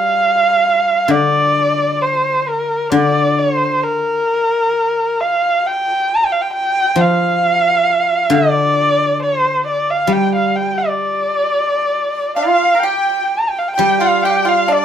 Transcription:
Already playing: G3 F5
1.08 D3 D5
2.02 C5
2.47 A#4
2.92 D3 D5
3.39 C5
3.84 A#4
5.20 F5
5.66 G5
6.16 A#5
6.25 G5
6.32 F5
6.41 G5
6.53 G5
6.96 F3
7.01 F5
8.30 D3
8.35 D5
9.23 C5
9.67 D5
9.91 F5
10.07 G3
10.12 G5
10.35 F5
10.56 G5
10.78 D5
12.35 F4 F5
12.43 D5
12.48 F5
12.75 A#4
12.80 G4 G5
12.85 G5
13.39 A#5
13.49 G5
13.58 F5
13.68 G5
13.74 G4 G5
13.79 G3
13.98 F4 F5
14.23 G4 G5
14.30 F5
14.36 G5
14.45 F4 F5
14.68 D4 D5
14.72 D5

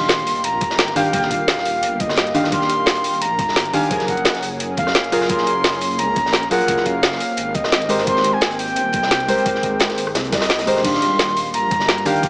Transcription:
Already playing: D#1 D#3 A#3 D4 F4 G4 F5 C6, impact
0.09 snare, closed hi-hat
0.18 closed hi-hat
0.27 closed hi-hat, open hi-hat
0.35 closed hi-hat
0.44 A#1 A#5, closed hi-hat
0.61 G1, kick, closed hi-hat
0.70 snare
0.78 snare, closed hi-hat
0.88 closed hi-hat
0.95 D#3 D4 G4 F5 G5, cross-stick, closed hi-hat, open hi-hat
1.05 closed hi-hat
1.12 D#1 D3 D#3 G4 F5, kick, closed hi-hat
1.22 snare
1.31 F5, kick, closed hi-hat
1.48 snare, closed hi-hat
1.58 snare
1.65 closed hi-hat, open hi-hat
1.83 G1, closed hi-hat
2.00 D#5, kick, closed hi-hat
2.09 cross-stick, snare
2.16 snare, closed hi-hat
2.27 closed hi-hat
2.34 D#3 D4 G4 F5, cross-stick, closed hi-hat, open hi-hat
2.44 cross-stick, snare
2.50 D#1 D#3 D4 G4 F5 C6, kick, closed hi-hat
2.62 snare
2.69 closed hi-hat
2.86 snare, closed hi-hat
2.95 closed hi-hat
3.04 closed hi-hat, open hi-hat
3.13 closed hi-hat
3.22 A#1 A#5, closed hi-hat
3.39 G1, kick, closed hi-hat
3.49 snare
3.56 snare, closed hi-hat
3.65 closed hi-hat
3.73 D#3 D4 G4 F5 G#5, cross-stick, closed hi-hat, open hi-hat
3.83 closed hi-hat
3.89 F#1 F3 F#3 A#3 C#4 G#4 A#4, kick, closed hi-hat
4.00 snare, closed hi-hat
4.08 F#5, kick, closed hi-hat
4.17 closed hi-hat
4.25 snare, closed hi-hat
4.35 snare, closed hi-hat
4.43 closed hi-hat, open hi-hat
4.60 closed hi-hat
4.77 F#2 F5, kick, closed hi-hat
4.87 cross-stick, snare
4.95 F#1, snare, closed hi-hat
5.04 closed hi-hat
5.11 F#3 F4 G#4 A#4, cross-stick, closed hi-hat, open hi-hat
5.22 cross-stick, snare
5.28 F#1 F#3 F4 G#4 A#4 C6, kick, closed hi-hat
5.38 snare
5.47 closed hi-hat
5.64 snare, closed hi-hat
5.74 closed hi-hat
5.81 closed hi-hat, open hi-hat
5.91 closed hi-hat
5.99 C#2 A#5, closed hi-hat
6.16 A#1, kick, closed hi-hat
6.26 snare
6.33 snare, closed hi-hat
6.43 closed hi-hat
6.50 F#3 F4 G#4 A#4 F#5, cross-stick, closed hi-hat, open hi-hat
6.61 closed hi-hat
6.67 F#1 F#3 F4 G#4 A#4, kick, closed hi-hat
6.77 snare
6.86 F5, kick, closed hi-hat
7.03 snare, closed hi-hat
7.12 snare
7.20 C4 G4, closed hi-hat, open hi-hat
7.37 G#1, closed hi-hat
7.54 D#5, kick, closed hi-hat
7.64 cross-stick, snare
7.72 snare, closed hi-hat
7.82 closed hi-hat
7.89 G#3 G4 A#4 C5, cross-stick, closed hi-hat, open hi-hat
7.98 cross-stick, snare
8.05 G#1 G#3 G4 A#4 C5 C6, kick, closed hi-hat
8.16 snare
8.24 closed hi-hat
8.33 G#5
8.41 snare, closed hi-hat
8.51 closed hi-hat
8.59 G5, closed hi-hat, open hi-hat
8.68 closed hi-hat
8.76 D#1, closed hi-hat
8.93 C2, kick, closed hi-hat
9.03 snare
9.11 snare, closed hi-hat
9.20 closed hi-hat
9.28 G#3 G4 A#4 C5, cross-stick, closed hi-hat, open hi-hat
9.38 closed hi-hat
9.44 G#1 G#3 G4 A#4 C5, kick, closed hi-hat
9.55 snare
9.63 kick, closed hi-hat
9.80 snare, closed hi-hat
9.89 snare, closed hi-hat
9.98 closed hi-hat, open hi-hat
10.07 cross-stick
10.15 C2, snare, closed hi-hat
10.24 closed hi-hat
10.32 D#5, kick, snare, closed hi-hat
10.41 cross-stick, snare, closed hi-hat
10.49 snare, closed hi-hat
10.59 snare, closed hi-hat
10.66 D#1 G#3 G4 A#4 C5, cross-stick, closed hi-hat, open hi-hat
10.77 cross-stick, snare
10.83 D#1 D#3 G3 A#3 D4 F4 G4 F5 C6, kick, closed hi-hat, crash
10.94 snare
11.02 closed hi-hat
11.19 snare, closed hi-hat
11.28 closed hi-hat
11.37 closed hi-hat, open hi-hat
11.46 closed hi-hat
11.54 A#1 A#5, closed hi-hat
11.71 G1, kick, closed hi-hat
11.80 snare
11.88 snare, closed hi-hat
11.98 closed hi-hat
12.05 D#3 D4 G4 F5 G5, cross-stick, closed hi-hat, open hi-hat
12.16 closed hi-hat
12.22 D#1 D3 D#3 G4 F5, kick, closed hi-hat

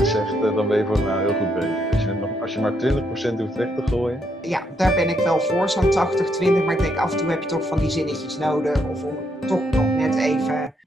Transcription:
0.00 A2 A4
0.31 C4
0.69 G4
0.95 E3 E4, kick
1.29 D4
1.61 E4
1.92 A2, kick
2.58 C4
2.90 E3, kick
3.56 C4
3.88 D3, kick
4.22 D5
4.83 D4 D5, kick
5.18 C5
5.50 A4
5.82 D3 G4, kick
6.14 A4
6.45 G4
6.79 D4, kick
7.12 D4
7.76 A2, kick
8.11 C4
8.44 C4
8.76 E3, kick
9.10 D4
9.42 C4
9.73 A2 C4, kick
10.08 A3
10.41 A3

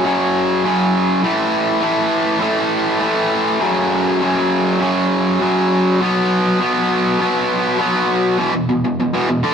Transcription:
0.04 F#2 C#3 F#3
0.63 F#2 C#3 F#3
1.22 A2 E3 A3
1.81 A2 E3 A3
2.40 A2 E3 A3
3.01 A2 E3 A3
3.60 F#2 C#3 F#3
4.21 F#2 C#3 F#3
4.80 F#2 C#3 F#3
5.40 F#2 C#3 F#3
6.01 B2 F#3 B3
6.59 B2 F#3 B3
7.19 B2 F#3 B3
7.79 B2 F#3 B3
8.38 E2 B2 E3
8.54 E2 B2
8.69 E2 B2
8.84 E2 B2
9.00 E2 B2
9.13 E2 B2 E3
9.29 E2 B2
9.43 D3 A3 D4

